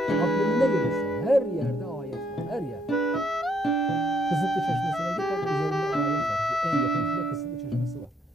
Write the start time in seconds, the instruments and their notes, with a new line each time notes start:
Already playing: harmonica B4
0.08 steel-string acoustic guitar E2 E3 G#3 D4 G#4
0.60 steel-string acoustic guitar D4
0.84 steel-string acoustic guitar E3
1.61 steel-string acoustic guitar B2
2.13 steel-string acoustic guitar G#4
2.38 steel-string acoustic guitar E3
2.89 steel-string acoustic guitar D4, harmonica B4
3.14 steel-string acoustic guitar E2, harmonica E5
3.43 harmonica G5
3.64 steel-string acoustic guitar D4
3.89 steel-string acoustic guitar E3
4.68 steel-string acoustic guitar B2
4.94 harmonica E5
5.18 harmonica G4, steel-string acoustic guitar G#4
5.42 steel-string acoustic guitar E3, harmonica G4
5.71 harmonica G4
5.95 steel-string acoustic guitar D4, harmonica E5
6.20 steel-string acoustic guitar E2
6.72 steel-string acoustic guitar D4
6.95 steel-string acoustic guitar E3
7.72 steel-string acoustic guitar B2